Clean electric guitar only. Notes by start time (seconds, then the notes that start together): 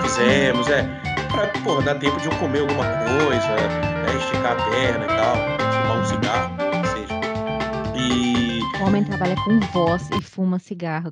0.03 A4
0.16 A5
0.28 D5
0.41 C5
0.54 C6
0.67 D5
1.06 F#5
1.18 C5
1.31 C6
1.44 D5
1.69 C6
1.81 D5
2.06 C6
2.19 D5
2.31 A5
2.56 muted clean electric guitar stroke
2.70 A5
2.82 A#4
3.07 A5
3.19 A#4
3.44 A5
3.57 A#4
3.70 A4
3.83 A5
3.96 A#4
4.08 A4
4.21 A5
4.34 C5
4.47 A#4
4.59 A#5
4.73 C5
4.85 A#4
5.10 C5
5.22 A#4
5.35 G5
5.47 C5
5.73 G5
5.86 C5
6.23 C5
6.36 G5
6.60 G4
6.73 G5
6.85 A4
7.10 G5
7.23 A4
7.47 G5
7.61 A4
7.73 G4
7.98 A4
8.11 G4
8.24 G5
8.37 D5
8.49 C5
8.62 C6
8.74 D5
8.87 C5
9.12 D5
9.25 C5
9.37 C6
9.50 D5
9.76 C6
9.88 D5
10.13 C6